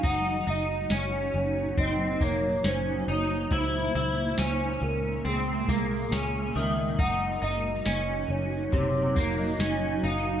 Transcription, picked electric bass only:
\new Staff \with { instrumentName = "Picked electric bass" } { \clef bass \time 4/4 \key ges \lydian \tempo 4 = 69 ges,,8 ges,,8 ges,,8 ges,,8 ges,,8 f,,8 ges,,8 ges,,8 | des,8 des,8 des,8 des,8 des,8 c,8 des,8 des,8 | ges,,8 ges,,8 ges,,8 ges,,8 ges,,8 f,,8 ges,,8 ges,,8 | }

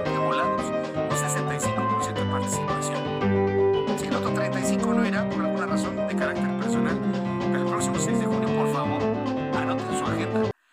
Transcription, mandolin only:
\new Staff \with { instrumentName = "Mandolin" } { \time 4/4 \key g \phrygian \tempo 4 = 114 c''4 ees''4 d''4 c''4 | b'4 d''8 b'8 g'8 g'8 b'4 | \key c \minor r1 | r1 |
r1 | }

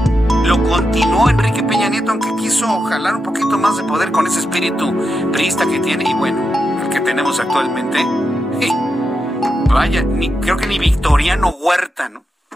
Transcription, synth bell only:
\new Staff \with { instrumentName = "Synth bell" } { \time 4/4 \key fis \minor \tempo 4 = 125 r8 b''8 r4 a''4. gis''8 | r8 b''4 a''4. cis'''8 b''8 | r8 cis'''8 r2 r8 b''8 | r8 a''4 gis''4. b''8 a''8 |
r8 b''8 r4 a''4. gis''8 | r1 | }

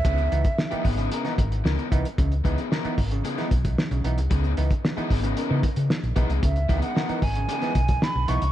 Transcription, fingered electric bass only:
\new Staff \with { instrumentName = "Fingered electric bass" } { \clef bass \time 4/4 \key cis \dorian \tempo 4 = 113 cis,8 cis,16 r8. gis,,8 r8 gis,,8 cis,16 r16 bis,,16 r16 | cis,8 cis,16 r8. gis,,8 r8 b,,8 r16 b,,16 b,,16 bis,,16 | cis,8 cis,16 r8. gis,,8 r16 cis16 r16 cis16 r16 ais,,16 b,,16 bis,,16 | cis,8 cis,16 r8. gis,,8 r8 b,,8 r16 b,,16 b,,16 bis,,16 | }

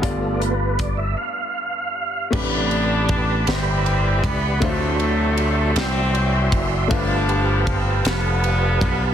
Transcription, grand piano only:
<<
  \new Staff \with { instrumentName = "Grand piano" } { \time 6/8 \key a \minor \tempo 4. = 52 <b f' g' d''>2. | <c a d' g' b'>2. | <a d' e' f' fis' c''>2. | <a d' f' g' b'>2. | }
  \new Staff \with { instrumentName = "Grand piano" } { \clef bass \time 6/8 \key a \minor g,4. r4. | a,4. r4. | d4. r4. | g,4. r4. | }
>>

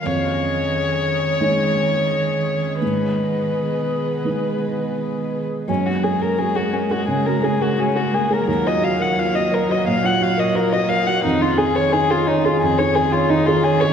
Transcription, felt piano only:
\new Staff \with { instrumentName = "Felt piano" } { \time 4/4 \key fis \major \tempo 4 = 86 eis,2 <gis dis' cis''>2 | gis,2 <gis dis' b'>2 | fis,16 fis'16 gis'16 ais'16 fis'16 gis'16 ais'16 gis'16 cis16 fis'16 gis'16 ais'16 fis'16 gis'16 ais'16 gis'16 | dis,16 eis'16 fis'16 ais'16 eis'16 fis'16 ais'16 fis'16 ais,16 eis'16 fis'16 ais'16 eis'16 fis'16 ais'16 fis'16 |
eis,16 dis'16 gis'16 cis''16 dis'16 gis'16 cis''16 gis'16 eis,16 dis'16 gis'16 cis''16 dis'16 gis'16 cis''16 gis'16 | }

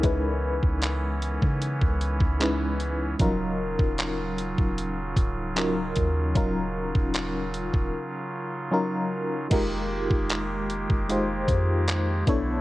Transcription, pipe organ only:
\new Staff \with { instrumentName = "Pipe organ" } { \time 4/4 \key f \dorian \tempo 4 = 76 <fes ces' des'>1 | <des ges f'>1~ | <des ges f'>1 | <ees aes bes g'>2.~ <ees aes bes g'>8 <d a d' e'>8 | }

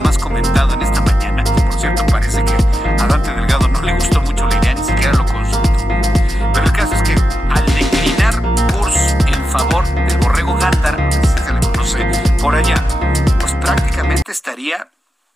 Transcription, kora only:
\new Staff \with { instrumentName = "Kora" } { \clef bass \time 4/4 \key f \minor \tempo 4 = 118 f16 r16 bes16 c'16 r16 ees'16 f16 r16 c'16 f16 r16 bes16 f16 r16 f16 f16 | f16 r16 bes16 c'16 r16 ees'16 f16 r16 c'16 f16 r16 bes16 f16 r16 f16 f16 | f16 r16 bes16 c'16 r16 ees'16 f16 r16 c'16 f16 r16 bes16 f16 r16 f16 f16 | f16 r16 bes16 c'16 r16 ees'16 f16 r16 c'16 f16 r16 bes16 f16 r16 f16 f16 |
f16 r16 bes16 c'16 r16 ees'16 f16 r16 c'16 f16 r16 bes16 f16 r16 f16 f16 | f16 r16 bes16 c'16 r16 ees'16 f16 r16 c'16 f16 r16 bes16 f16 r16 f16 f16 | f16 r16 bes16 c'16 r16 ees'16 f16 r16 c'16 f16 r16 bes16 f16 r16 f16 f16 | }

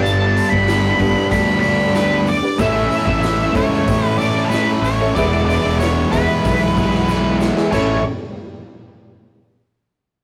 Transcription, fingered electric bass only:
\new Staff \with { instrumentName = "Fingered electric bass" } { \clef bass \time 4/4 \key a \major \tempo 4 = 94 g,,8. g,,8. g,,16 r16 d,2 | a,,8 r16 a,,8. cis,8 a,4. a,,8 | e,,8. e,,8. e,,16 r16 b,,2 | a,,8 r2. r8 | }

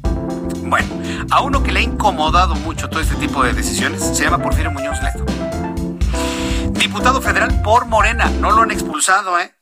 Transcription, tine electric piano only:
\new Staff \with { instrumentName = "Tine electric piano" } { \time 6/8 \key c \major \tempo 4. = 81 << { r2. | r2 g''8 d''8 | r4 r16 f'16 g'16 bes'16 b'16 c''16 d''16 e''16 | d''16 f''16 e''16 g''16 f''16 a'16 c''16 e''16 f''16 a''16 r8 |
r2 d''8 f''8~ | f''4 g''8 r4. | } \\ { <f a c' e' g'>16 <f a c' e' a'>16 <f a c' e' g'>8. r8 <f a c' e' a'>8. r16 <f a c' e' g'>16 | <e b c' d' g'>4. r4. | r16 <e b c' d' g'>4 r8. <e b c' d' e'>16 r16 <e b c' d' a'>8 | r4. <f a c' e' g'>16 r16 <f a c' e' a'>8. r16 |
r16 <g c' d' e' b'>4 r8. <g c' d' e' b'>16 r16 <g c' d' e' c''>8 | r4. <g c' e' f' a'>16 r16 <g c' e' f' a'>8. r16 | } >> }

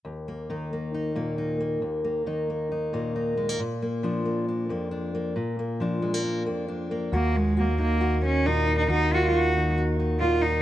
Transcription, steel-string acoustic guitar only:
\new Staff \with { instrumentName = "Steel-string acoustic guitar" } { \time 4/4 \key ees \minor \tempo 4 = 136 << { r8 bes8 ees'8 bes8 ees'8 bes8 ees'8 bes8 | r8 bes8 ees'8 bes8 ees'8 bes8 ees'8 aes16 bes16 | r8 bes8 d'8 bes8 d'8 bes8 d'8 bes8 | r8 bes8 d'8 aes16 bes16 d'8 bes8 d'8 bes8 |
ges'8 ees'8 ges'8 ees'8 ges'8 ees'8 bes8 ees'8 | ges'8 ees'8 ees'8 ees'8 ges'8 ees'8 bes8 ees'8 | } \\ { ees,4 ees4. bes,4. | ees,4 ees4. bes,4. | bes,4 f4. f,4. | bes,4 f4. f,4. |
ees,4. ees4. bes,4 | ees,4. ees4. bes,4 | } >> }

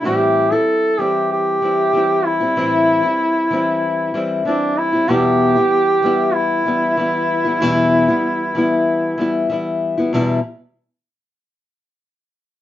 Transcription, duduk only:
\new Staff \with { instrumentName = "Duduk" } { \time 4/4 \key e \minor \tempo 4 = 95 g'8. a'8. g'8 g'4. e'8~ | e'2~ e'8 r8 d'8 e'8 | g'2 e'2~ | e'2. r4 |
r1 | }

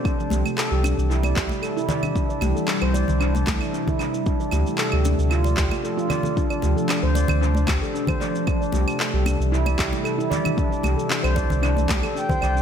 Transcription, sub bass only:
\new Staff \with { instrumentName = "Sub bass" } { \clef bass \time 4/4 \key c \mixolydian \tempo 4 = 114 r8 c,16 r8 c,8 c,8. c,16 r4 r16 | r8 c,16 r8 c,8 c,8. c,16 r4 r16 | r8 d,16 r8 d,8 d,8. d,16 r4 r16 | r8 d,16 r8 d,8 d,8. d,16 r4 r16 |
r8 c,16 r8 c,8 c,8. c,16 r4 r16 | r8 c,16 r8 c,8 c,8. c,16 r8. c,8 | }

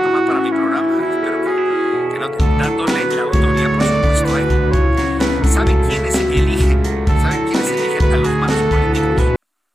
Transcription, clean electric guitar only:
\new Staff \with { instrumentName = "Clean electric guitar" } { \clef bass \time 5/4 \key d \lydian \tempo 4 = 128 << { r4 cis'4. cis'8 cis'16 e'16 cis'4. | r4 b4. a'8 fis'8 b4. | r4 a4. e'8 e'8 a4.~ | a4 a16 b4~ b16 fis'8 fis'8 b4. | } \\ { a,8 e4 e8 e,2 b,8 cis8 | d8 fis4 fis8 a,2 e8 d8 | cis8 fis4 fis8 cis2 cis8 fis8 | d8 fis4 fis8 a,2 cis8 b,8 | } >> }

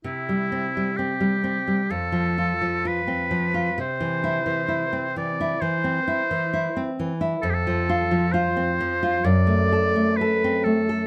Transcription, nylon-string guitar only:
\new Staff \with { instrumentName = "Nylon-string guitar" } { \time 4/4 \key c \major \tempo 4 = 65 c16 g16 c'16 g16 c'16 g16 c'16 g16 f,16 f16 f'16 f16 f'16 c'16 f16 f'16 | c16 e16 e'16 e16 e'16 c'16 e16 e'16 e16 c'16 e'16 e16 e'16 c'16 e16 e'16 | f,16 f16 f'16 f16 f'16 c'16 f16 f'16 fis,16 a16 a'16 a16 a'16 c'16 a16 a'16 | }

